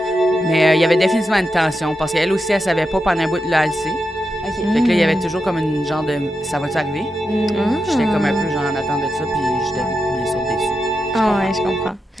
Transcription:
0, 0, Header, 1, 4, 480
1, 0, Start_track
1, 0, Key_signature, 3, "minor"
1, 0, Tempo, 500000
1, 11408, End_track
2, 0, Start_track
2, 0, Title_t, "Ambient pad"
2, 0, Program_c, 0, 92
2, 0, Note_on_c, 0, 66, 75
2, 0, Note_on_c, 0, 76, 74
2, 0, Note_on_c, 0, 80, 81
2, 0, Note_on_c, 0, 81, 64
2, 1166, Note_off_c, 0, 66, 0
2, 1170, Note_off_c, 0, 81, 0
2, 1175, Note_off_c, 0, 80, 0
2, 1177, Note_off_c, 0, 76, 0
2, 1177, Note_on_c, 0, 66, 84
2, 1356, Note_on_c, 0, 76, 77
2, 2173, Note_on_c, 0, 81, 74
2, 2223, Note_on_c, 0, 80, 77
2, 11408, Note_off_c, 0, 66, 0
2, 11408, Note_off_c, 0, 76, 0
2, 11408, Note_off_c, 0, 80, 0
2, 11408, Note_off_c, 0, 81, 0
2, 11408, End_track
3, 0, Start_track
3, 0, Title_t, "Synth texture"
3, 0, Program_c, 1, 99
3, 0, Note_on_c, 1, 69, 76
3, 1180, Note_off_c, 1, 69, 0
3, 1192, Note_on_c, 1, 69, 71
3, 11408, Note_off_c, 1, 69, 0
3, 11408, End_track
4, 0, Start_track
4, 0, Title_t, "Double bass section"
4, 0, Program_c, 2, 48
4, 1173, Note_on_c, 2, 30, 69
4, 11408, Note_off_c, 2, 30, 0
4, 11408, End_track
0, 0, End_of_file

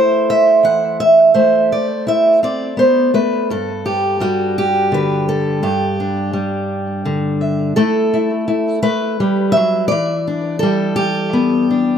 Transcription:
0, 0, Header, 1, 2, 480
1, 0, Start_track
1, 0, Tempo, 712504
1, 907, Time_signature, 6, 3, 24, 8
1, 8069, End_track
2, 0, Start_track
2, 0, Title_t, "Steel-string acoustic guitar"
2, 0, Program_c, 0, 25
2, 0, Note_on_c, 0, 57, 64
2, 0, Note_on_c, 0, 64, 57
2, 0, Note_on_c, 0, 69, 42
2, 0, Note_on_c, 0, 72, 84
2, 201, Note_on_c, 0, 76, 89
2, 425, Note_on_c, 0, 52, 54
2, 433, Note_off_c, 0, 76, 0
2, 435, Note_on_c, 0, 78, 89
2, 671, Note_off_c, 0, 78, 0
2, 673, Note_off_c, 0, 72, 0
2, 674, Note_on_c, 0, 76, 86
2, 874, Note_off_c, 0, 57, 0
2, 880, Note_off_c, 0, 69, 0
2, 905, Note_on_c, 0, 72, 87
2, 910, Note_on_c, 0, 57, 66
2, 1151, Note_off_c, 0, 76, 0
2, 1161, Note_on_c, 0, 74, 74
2, 1181, Note_off_c, 0, 52, 0
2, 1181, Note_off_c, 0, 64, 0
2, 1393, Note_on_c, 0, 64, 60
2, 1394, Note_off_c, 0, 74, 0
2, 1403, Note_on_c, 0, 76, 85
2, 1626, Note_off_c, 0, 72, 0
2, 1633, Note_off_c, 0, 64, 0
2, 1635, Note_off_c, 0, 76, 0
2, 1635, Note_on_c, 0, 60, 62
2, 1643, Note_on_c, 0, 74, 81
2, 1863, Note_off_c, 0, 60, 0
2, 1866, Note_on_c, 0, 59, 57
2, 1879, Note_on_c, 0, 72, 78
2, 2106, Note_off_c, 0, 57, 0
2, 2107, Note_off_c, 0, 59, 0
2, 2113, Note_off_c, 0, 72, 0
2, 2114, Note_on_c, 0, 57, 54
2, 2118, Note_on_c, 0, 71, 81
2, 2351, Note_off_c, 0, 57, 0
2, 2353, Note_off_c, 0, 71, 0
2, 2355, Note_off_c, 0, 74, 0
2, 2360, Note_on_c, 0, 43, 70
2, 2366, Note_on_c, 0, 69, 81
2, 2597, Note_on_c, 0, 67, 74
2, 2832, Note_on_c, 0, 55, 60
2, 2839, Note_on_c, 0, 66, 80
2, 3073, Note_off_c, 0, 67, 0
2, 3077, Note_off_c, 0, 69, 0
2, 3086, Note_on_c, 0, 67, 85
2, 3312, Note_on_c, 0, 50, 57
2, 3330, Note_on_c, 0, 71, 79
2, 3553, Note_off_c, 0, 66, 0
2, 3558, Note_off_c, 0, 71, 0
2, 3561, Note_on_c, 0, 69, 77
2, 3782, Note_off_c, 0, 43, 0
2, 3786, Note_off_c, 0, 67, 0
2, 3790, Note_off_c, 0, 50, 0
2, 3790, Note_on_c, 0, 43, 70
2, 3794, Note_on_c, 0, 67, 73
2, 4034, Note_off_c, 0, 69, 0
2, 4042, Note_on_c, 0, 62, 47
2, 4259, Note_off_c, 0, 55, 0
2, 4267, Note_on_c, 0, 55, 58
2, 4752, Note_on_c, 0, 50, 61
2, 4989, Note_off_c, 0, 67, 0
2, 4991, Note_on_c, 0, 76, 40
2, 5201, Note_off_c, 0, 76, 0
2, 5225, Note_off_c, 0, 62, 0
2, 5227, Note_off_c, 0, 55, 0
2, 5228, Note_on_c, 0, 69, 93
2, 5229, Note_off_c, 0, 43, 0
2, 5230, Note_off_c, 0, 50, 0
2, 5233, Note_on_c, 0, 57, 80
2, 5238, Note_on_c, 0, 64, 49
2, 5478, Note_off_c, 0, 64, 0
2, 5481, Note_on_c, 0, 64, 50
2, 5708, Note_off_c, 0, 64, 0
2, 5711, Note_on_c, 0, 64, 60
2, 5938, Note_off_c, 0, 57, 0
2, 5942, Note_off_c, 0, 64, 0
2, 5943, Note_off_c, 0, 69, 0
2, 5945, Note_on_c, 0, 57, 69
2, 5946, Note_on_c, 0, 71, 98
2, 6187, Note_off_c, 0, 57, 0
2, 6198, Note_on_c, 0, 55, 69
2, 6413, Note_on_c, 0, 76, 107
2, 6433, Note_off_c, 0, 55, 0
2, 6445, Note_on_c, 0, 54, 60
2, 6652, Note_off_c, 0, 76, 0
2, 6655, Note_on_c, 0, 74, 98
2, 6666, Note_off_c, 0, 71, 0
2, 6677, Note_off_c, 0, 54, 0
2, 6680, Note_on_c, 0, 52, 76
2, 6922, Note_on_c, 0, 62, 49
2, 7132, Note_off_c, 0, 62, 0
2, 7135, Note_on_c, 0, 69, 99
2, 7159, Note_on_c, 0, 55, 70
2, 7379, Note_off_c, 0, 74, 0
2, 7382, Note_on_c, 0, 67, 95
2, 7634, Note_on_c, 0, 59, 58
2, 7862, Note_off_c, 0, 69, 0
2, 7885, Note_on_c, 0, 62, 47
2, 8069, Note_off_c, 0, 52, 0
2, 8069, Note_off_c, 0, 55, 0
2, 8069, Note_off_c, 0, 59, 0
2, 8069, Note_off_c, 0, 62, 0
2, 8069, Note_off_c, 0, 67, 0
2, 8069, End_track
0, 0, End_of_file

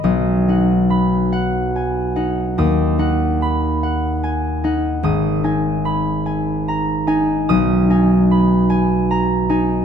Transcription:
0, 0, Header, 1, 2, 480
1, 0, Start_track
1, 0, Key_signature, 5, "major"
1, 0, Tempo, 859599
1, 30, Time_signature, 6, 3, 24, 8
1, 509, Tempo, 827586
1, 2429, Tempo, 810811
1, 5757, End_track
2, 0, Start_track
2, 0, Title_t, "Harp"
2, 0, Program_c, 0, 46
2, 0, Note_on_c, 0, 63, 41
2, 0, Note_on_c, 0, 75, 38
2, 0, Note_on_c, 0, 83, 43
2, 21, Note_on_c, 0, 35, 59
2, 24, Note_on_c, 0, 87, 68
2, 265, Note_off_c, 0, 63, 0
2, 270, Note_on_c, 0, 63, 48
2, 273, Note_on_c, 0, 78, 51
2, 497, Note_off_c, 0, 83, 0
2, 504, Note_on_c, 0, 83, 55
2, 741, Note_off_c, 0, 78, 0
2, 748, Note_on_c, 0, 78, 55
2, 1000, Note_on_c, 0, 80, 46
2, 1225, Note_off_c, 0, 78, 0
2, 1228, Note_off_c, 0, 63, 0
2, 1232, Note_on_c, 0, 78, 53
2, 1235, Note_on_c, 0, 63, 50
2, 1398, Note_off_c, 0, 80, 0
2, 1472, Note_off_c, 0, 87, 0
2, 1476, Note_on_c, 0, 39, 61
2, 1478, Note_off_c, 0, 35, 0
2, 1479, Note_on_c, 0, 87, 78
2, 1707, Note_off_c, 0, 63, 0
2, 1707, Note_off_c, 0, 78, 0
2, 1712, Note_on_c, 0, 63, 49
2, 1716, Note_on_c, 0, 78, 53
2, 1957, Note_off_c, 0, 83, 0
2, 1964, Note_on_c, 0, 83, 56
2, 2134, Note_off_c, 0, 75, 0
2, 2195, Note_off_c, 0, 78, 0
2, 2202, Note_on_c, 0, 78, 58
2, 2437, Note_on_c, 0, 80, 48
2, 2669, Note_off_c, 0, 63, 0
2, 2672, Note_off_c, 0, 78, 0
2, 2676, Note_on_c, 0, 63, 52
2, 2679, Note_on_c, 0, 78, 58
2, 2843, Note_off_c, 0, 80, 0
2, 2905, Note_off_c, 0, 87, 0
2, 2909, Note_on_c, 0, 32, 64
2, 2915, Note_on_c, 0, 87, 78
2, 2932, Note_off_c, 0, 78, 0
2, 2935, Note_off_c, 0, 39, 0
2, 3144, Note_off_c, 0, 63, 0
2, 3149, Note_on_c, 0, 63, 54
2, 3152, Note_on_c, 0, 80, 56
2, 3386, Note_off_c, 0, 83, 0
2, 3393, Note_on_c, 0, 83, 57
2, 3628, Note_off_c, 0, 80, 0
2, 3635, Note_on_c, 0, 80, 58
2, 3886, Note_on_c, 0, 82, 52
2, 4109, Note_off_c, 0, 80, 0
2, 4111, Note_off_c, 0, 63, 0
2, 4116, Note_on_c, 0, 63, 55
2, 4118, Note_on_c, 0, 80, 63
2, 4288, Note_off_c, 0, 82, 0
2, 4356, Note_off_c, 0, 87, 0
2, 4363, Note_on_c, 0, 87, 87
2, 4368, Note_on_c, 0, 35, 72
2, 4378, Note_off_c, 0, 32, 0
2, 4601, Note_off_c, 0, 63, 0
2, 4602, Note_off_c, 0, 80, 0
2, 4607, Note_on_c, 0, 63, 58
2, 4611, Note_on_c, 0, 80, 63
2, 4843, Note_off_c, 0, 83, 0
2, 4850, Note_on_c, 0, 83, 64
2, 5072, Note_off_c, 0, 80, 0
2, 5079, Note_on_c, 0, 80, 68
2, 5321, Note_on_c, 0, 82, 58
2, 5545, Note_off_c, 0, 63, 0
2, 5545, Note_off_c, 0, 80, 0
2, 5550, Note_on_c, 0, 63, 62
2, 5554, Note_on_c, 0, 80, 63
2, 5723, Note_off_c, 0, 82, 0
2, 5757, Note_off_c, 0, 35, 0
2, 5757, Note_off_c, 0, 63, 0
2, 5757, Note_off_c, 0, 80, 0
2, 5757, Note_off_c, 0, 83, 0
2, 5757, Note_off_c, 0, 87, 0
2, 5757, End_track
0, 0, End_of_file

